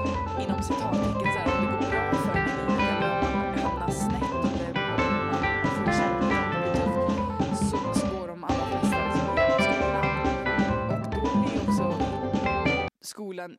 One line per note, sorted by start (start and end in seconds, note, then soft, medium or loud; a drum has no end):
0.00 0.43 F1 medium
0.00 0.11 A4 medium
0.00 0.16 A4 medium
0.00 0.14 C5 medium
0.05 0.17 D4 medium
0.05 muted steel-string acoustic guitar stroke soft
0.05 snare medium
0.14 0.26 B4 medium
0.14 kick medium
0.26 0.36 A4 medium
0.26 snare soft
0.35 0.50 F3 medium
0.35 0.51 C4 medium
0.35 0.51 D4 medium
0.35 0.48 G4 medium
0.35 0.51 A4 medium
0.48 0.68 F1 medium
0.48 0.70 A4 medium
0.48 high conga medium
0.58 kick medium
0.70 0.80 B4 medium
0.70 snare medium
0.79 0.91 A1 medium
0.79 0.92 F3 medium
0.79 0.92 C4 medium
0.79 0.92 D4 medium
0.79 0.92 A4 medium
0.79 0.90 A4 medium
0.91 1.06 C4 soft
0.91 1.05 D4 soft
0.91 1.04 A4 medium
0.91 1.13 D5 medium
0.91 snare medium
0.91 high conga medium
1.02 1.22 A1 medium
1.02 kick medium
1.02 snare medium
1.14 1.24 C5 medium
1.24 1.44 G1 medium
1.24 1.46 G3 medium
1.24 1.35 B4 medium
1.24 1.48 B4 medium
1.24 low conga medium
1.35 1.44 C4 soft
1.35 1.44 D4 soft
1.35 1.46 A4 soft
1.35 1.46 A4 medium
1.44 1.66 G1 loud
1.44 1.59 G3 medium
1.44 1.60 C4 medium
1.44 1.60 D4 medium
1.44 1.60 G4 medium
1.44 1.67 C5 medium
1.44 kick medium
1.44 snare medium
1.48 1.89 D3 medium
1.48 1.93 A4 medium
1.59 high conga medium
1.66 2.19 G1 medium
1.66 1.79 G3 medium
1.66 1.79 C4 medium
1.66 1.78 D4 medium
1.66 1.76 G4 medium
1.66 1.80 A4 medium
1.77 1.93 C4 soft
1.77 1.92 D4 medium
1.77 1.91 G4 soft
1.77 1.90 G4 medium
1.77 snare medium
1.90 2.32 D3 medium
1.90 2.32 G4 medium
1.90 2.11 A4 medium
1.90 kick medium
2.10 2.25 G3 medium
2.10 2.26 C4 medium
2.10 2.26 D4 medium
2.10 2.27 G4 medium
2.10 2.24 B4 medium
2.10 snare medium
2.10 low conga medium
2.24 2.44 G1 medium
2.24 2.34 A4 medium
2.24 high conga medium
2.34 2.76 D3 medium
2.34 2.46 G4 medium
2.34 2.76 G4 medium
2.34 kick medium
2.34 low conga medium
2.46 muted clean electric guitar stroke medium
2.46 snare medium
2.55 2.67 C2 medium
2.55 2.68 C4 medium
2.55 2.66 D4 medium
2.55 2.65 G4 medium
2.55 muted steel-string acoustic guitar stroke medium
2.66 2.81 C4 soft
2.66 2.80 D4 soft
2.66 2.80 G4 soft
2.66 2.77 C5 medium
2.66 snare medium
2.66 high conga medium
2.78 2.98 G2 medium
2.78 3.00 G3 medium
2.78 2.90 B4 medium
2.78 3.01 B4 loud
2.78 kick medium
2.78 snare medium
2.90 3.00 A4 medium
3.00 3.64 G3 medium
3.00 3.20 G4 medium
3.00 3.63 C5 medium
3.00 low conga medium
3.10 3.21 B1 medium
3.10 3.21 C4 soft
3.10 3.22 D4 soft
3.10 3.21 G4 medium
3.21 3.42 C2 loud
3.21 3.36 G3 medium
3.21 3.36 C4 medium
3.21 3.36 E4 medium
3.21 3.33 G4 loud
3.21 3.37 G4 medium
3.21 kick medium
3.21 snare medium
3.34 3.43 B4 medium
3.34 high conga medium
3.43 3.94 C2 medium
3.43 3.55 G3 medium
3.43 3.56 C4 medium
3.43 3.56 E4 medium
3.43 3.55 G4 medium
3.43 muted clean electric guitar stroke medium
3.56 3.70 C4 soft
3.56 3.69 E4 soft
3.56 3.68 G4 medium
3.56 snare medium
3.65 3.77 B4 medium
3.65 kick medium
3.77 3.87 A4 medium
3.88 4.02 G3 medium
3.88 4.02 C4 medium
3.88 4.03 E4 medium
3.88 3.99 G4 medium
3.88 4.03 G4 medium
3.88 low conga medium
4.00 4.20 C2 medium
4.00 4.21 A4 medium
4.00 high conga medium
4.10 kick medium
4.10 snare soft
4.10 low conga medium
4.21 4.31 B4 medium
4.21 snare medium
4.31 4.43 E2 medium
4.31 4.43 G3 medium
4.31 4.44 C4 medium
4.31 4.44 E4 medium
4.31 4.42 G4 medium
4.31 4.43 C5 medium
4.43 4.58 C4 soft
4.43 4.57 E4 soft
4.43 4.56 G4 soft
4.43 snare medium
4.43 high conga medium
4.54 4.73 C3 medium
4.54 kick medium
4.54 snare medium
4.66 muted clean electric guitar stroke medium
4.76 4.96 G3 medium
4.76 4.87 B4 medium
4.76 4.98 B4 medium
4.76 low conga medium
4.87 4.97 A1 medium
4.87 4.96 C4 soft
4.87 4.97 E4 soft
4.87 4.97 G4 soft
4.87 4.98 A4 medium
4.96 5.18 G1 medium
4.96 5.39 D3 medium
4.96 5.11 G3 medium
4.96 5.12 C4 medium
4.96 5.12 D4 medium
4.96 5.12 G4 medium
4.96 5.39 A4 medium
4.96 5.19 C5 medium
4.96 kick medium
4.96 snare medium
5.10 high conga medium
5.19 5.70 G1 medium
5.19 5.31 G3 medium
5.19 5.32 C4 medium
5.19 5.33 D4 medium
5.19 5.30 G4 medium
5.31 5.45 C4 soft
5.31 5.44 G4 medium
5.31 5.41 G4 medium
5.31 snare medium
5.42 5.84 D3 medium
5.42 5.84 G4 medium
5.42 5.63 A4 medium
5.42 kick medium
5.64 5.78 G3 medium
5.64 5.78 C4 medium
5.64 5.79 D4 medium
5.64 5.79 G4 medium
5.64 5.76 B4 medium
5.64 snare medium
5.64 low conga medium
5.76 5.95 G1 medium
5.76 5.85 A4 medium
5.76 high conga medium
5.86 6.27 D3 medium
5.86 6.31 F4 medium
5.86 5.97 G4 medium
5.86 kick medium
5.86 low conga medium
5.98 6.19 B4 medium
5.98 snare medium
6.07 6.18 C2 loud
6.07 6.20 G3 medium
6.07 6.21 C4 medium
6.07 6.21 D4 medium
6.07 6.19 G4 medium
6.20 6.34 C4 soft
6.20 6.33 D4 soft
6.20 6.32 G4 soft
6.20 6.30 C5 medium
6.20 snare medium
6.20 high conga medium
6.30 6.50 G2 medium
6.30 6.51 D3 medium
6.30 6.51 G4 medium
6.30 6.42 B4 medium
6.30 kick medium
6.30 snare medium
6.43 6.52 A4 medium
6.52 7.15 F3 medium
6.52 7.14 A4 medium
6.52 muted clean electric guitar stroke medium
6.52 low conga medium
6.63 6.73 G1 medium
6.63 6.73 C4 soft
6.63 6.73 D4 soft
6.63 6.73 G4 medium
6.63 snare soft
6.72 6.93 F1 loud
6.72 6.87 F3 medium
6.72 6.88 C4 medium
6.72 6.88 D4 medium
6.72 6.88 A4 medium
6.72 6.86 A4 medium
6.72 kick medium
6.72 snare medium
6.72 low conga medium
6.86 6.95 B4 medium
6.86 high conga medium
6.94 7.46 F1 medium
6.94 7.07 F3 medium
6.94 7.08 C4 medium
6.94 7.07 D4 medium
6.94 7.05 A4 medium
6.94 7.17 C5 medium
7.07 7.21 C4 soft
7.07 7.21 D4 medium
7.07 7.19 A4 medium
7.07 snare medium
7.07 high conga medium
7.18 7.29 B4 medium
7.18 kick medium
7.30 7.39 A4 medium
7.39 7.53 F3 medium
7.39 7.54 C4 medium
7.39 7.51 G4 medium
7.39 7.55 A4 medium
7.39 snare medium
7.39 low conga medium
7.51 7.71 F1 medium
7.51 7.72 A4 medium
7.51 high conga medium
7.61 kick medium
7.61 snare soft
7.61 high conga medium
7.61 low conga medium
7.73 7.83 B4 medium
7.73 snare medium
7.83 7.95 A1 loud
7.83 7.96 F3 medium
7.83 7.96 C4 medium
7.83 7.96 D4 medium
7.83 7.94 A4 medium
7.83 7.95 C5 medium
7.95 8.07 C4 soft
7.95 8.06 D4 medium
7.95 8.05 A4 soft
7.95 8.17 D5 medium
7.95 snare medium
7.95 high conga medium
8.05 kick medium
8.05 crash medium
8.48 8.69 G1 loud
8.48 8.63 G3 medium
8.48 8.63 C4 medium
8.48 8.64 D4 medium
8.48 8.61 G4 medium
8.48 8.64 G4 medium
8.48 kick medium
8.48 snare medium
8.48 crash medium
8.61 8.71 A4 medium
8.69 8.82 G1 loud
8.69 8.82 G3 medium
8.69 8.83 C4 medium
8.69 8.82 D4 medium
8.69 8.83 G4 medium
8.69 8.81 G4 medium
8.82 8.97 C4 soft
8.82 8.96 D4 medium
8.82 8.95 G4 medium
8.82 8.93 A4 medium
8.82 snare medium
8.82 high conga medium
8.92 9.04 E2 medium
8.92 9.35 G3 medium
8.92 9.05 G4 medium
8.92 9.37 C5 medium
8.92 kick medium
9.05 9.34 E2 medium
9.05 9.26 A4 medium
9.15 snare medium
9.15 low conga medium
9.26 9.41 C4 soft
9.26 9.40 D4 medium
9.26 9.39 G4 medium
9.26 9.48 B4 medium
9.37 9.48 G1 loud
9.37 9.58 C4 medium
9.37 9.58 E5 loud
9.37 kick medium
9.48 9.59 C5 medium
9.48 snare medium
9.58 9.70 E1 medium
9.58 9.70 G3 medium
9.58 10.00 G3 medium
9.58 9.71 C4 medium
9.58 9.70 D4 medium
9.58 9.68 G4 medium
9.58 9.71 B4 medium
9.58 10.00 D5 loud
9.58 high conga medium
9.69 9.84 C4 soft
9.69 9.83 D4 soft
9.69 9.83 G4 medium
9.69 snare medium
9.80 10.20 D2 medium
9.80 9.93 C5 medium
9.80 kick medium
9.80 snare medium
9.93 10.14 B4 medium
10.01 10.16 G3 medium
10.01 10.44 G3 medium
10.01 10.17 C4 medium
10.01 10.17 D4 medium
10.01 10.18 G4 medium
10.01 10.46 C5 medium
10.01 low conga medium
10.15 10.25 A4 medium
10.24 10.44 C2 medium
10.24 10.38 C4 medium
10.24 10.39 E4 medium
10.24 10.46 G4 loud
10.24 10.39 G4 medium
10.24 kick medium
10.24 snare medium
10.45 10.58 C2 loud
10.45 10.88 G3 medium
10.45 10.58 C4 medium
10.45 10.59 E4 medium
10.45 10.56 G4 medium
10.45 10.58 A4 medium
10.45 10.87 B4 medium
10.57 10.72 E4 soft
10.57 10.70 G4 medium
10.57 10.68 G4 medium
10.57 snare medium
10.57 high conga medium
10.68 10.79 A2 loud
10.68 10.90 C5 medium
10.68 kick medium
10.80 11.09 A2 medium
10.90 11.02 E5 medium
10.90 low conga medium
11.01 11.16 E4 medium
11.01 11.14 G4 medium
11.01 muted clean electric guitar stroke medium
11.12 11.23 C2 loud
11.12 11.24 A4 loud
11.12 kick medium
11.24 11.45 B4 medium
11.24 snare medium
11.33 11.45 A1 medium
11.33 11.46 C4 medium
11.33 11.47 E4 medium
11.33 11.44 G4 medium
11.33 high conga medium
11.45 11.60 E4 soft
11.45 11.58 G4 medium
11.45 snare medium
11.55 11.95 G2 medium
11.55 kick medium
11.55 snare medium
11.68 11.78 B4 medium
11.68 high conga medium
11.76 11.91 C4 medium
11.76 11.92 E4 medium
11.76 11.93 G4 medium
11.76 11.90 C5 medium
11.76 low conga medium
11.90 11.99 A4 medium
11.90 snare soft
11.99 12.20 G1 medium
11.99 12.14 G3 medium
11.99 12.14 C4 medium
11.99 12.14 D4 medium
11.99 12.12 G4 loud
11.99 12.15 G4 loud
11.99 kick medium
11.99 snare medium
12.12 12.22 A4 medium
12.21 12.33 G1 loud
12.21 12.34 G3 medium
12.21 12.34 C4 medium
12.21 12.33 D4 medium
12.21 12.32 G4 medium
12.33 12.48 C4 soft
12.33 12.47 D4 medium
12.33 12.46 G4 medium
12.33 12.43 A4 medium
12.33 snare medium
12.33 high conga medium
12.44 12.55 E2 loud
12.44 12.65 G3 medium
12.44 12.56 G4 medium
12.44 12.65 C5 medium
12.44 kick medium
12.56 12.84 E2 medium
12.56 12.77 A4 medium
12.65 12.88 B3 medium
12.65 12.88 D5 loud
12.65 snare medium
12.65 low conga medium
12.77 12.88 D4 medium
12.77 12.88 G4 medium